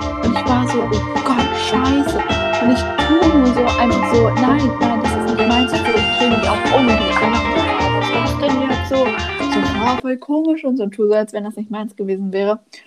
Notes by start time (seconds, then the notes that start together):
Already playing: C2 D4 E4 C5
0.01 shekere
0.23 G2 E4, shekere
0.36 low agogo
0.45 A#1 D4 A#4, shekere
0.69 muted clean electric guitar stroke, low agogo, shekere
0.81 A#1 A#3
0.93 shekere
1.15 F#1 D4, low agogo, shekere
1.36 F1 C4 F4 G4 A4, low agogo, shekere
1.62 shekere
1.72 F1 A3, low agogo
1.85 shekere
2.06 C2 E4, shekere
2.19 low agogo
2.29 G1 D4 A#4 E5, shekere
2.53 low agogo, shekere
2.65 G1 A#3
2.76 shekere
2.98 D2 D4 D5, low agogo, shekere
3.21 C2 C4 D4 E4 C5, low agogo, shekere
3.45 shekere
3.56 C2 A3, low agogo
3.67 C5, shekere
3.90 G2 E4, shekere
4.03 low agogo
4.12 A#1 C4 D4 A#4, shekere
4.37 low agogo, shekere
4.47 A#1 A#3
4.59 shekere
4.81 G1 D4, low agogo, shekere
5.04 F1 A3 C4 F4 G4, low agogo, shekere
5.27 shekere
5.39 F1 A3 E5, low agogo
5.50 F5, shekere
5.72 F1 E4 A5, shekere
5.85 G5, low agogo
5.96 G1 A#3 F5, muted nylon-string guitar stroke, shekere
6.20 low agogo, shekere
6.31 G1 A#3 E5
6.43 D5, shekere
6.54 F4
6.65 A#1 D4 A4, low agogo, shekere
6.77 D5
6.87 C2 C4 D4 E4 E5, low agogo, shekere
7.00 D5
7.10 C5, shekere
7.22 C2 A3 A#4, low agogo
7.33 C5, shekere
7.45 A#4
7.56 F2 E4 A4, shekere
7.68 G#4, low agogo
7.78 A#1 A#3 D4 A#4, shekere
8.01 G4, low agogo, shekere
8.13 A#1 A#3 E4
8.26 shekere
8.47 F#1 D4, low agogo, shekere
8.70 F1 C4 F4, low agogo, shekere
8.84 shekere
8.94 F1 F4, shekere
9.05 A3 G4, low agogo
9.17 D2 F4, shekere
9.29 G4
9.40 E4 F4, shekere
9.52 F4, low agogo
9.62 G1 D4 F4, shekere
9.75 G4
9.86 F1 F4, low agogo, shekere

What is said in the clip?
und ich war so, oh Gott, scheiße. Und ich tue nur so einfach so, nein, nein, das ist nicht meins. Und so, ich drehe mich auch um, wie die anderen so, hä, was ist das denn jetzt so? So, boah, voll komisch und so, tue so, als wenn das nicht meins gewesen wäre.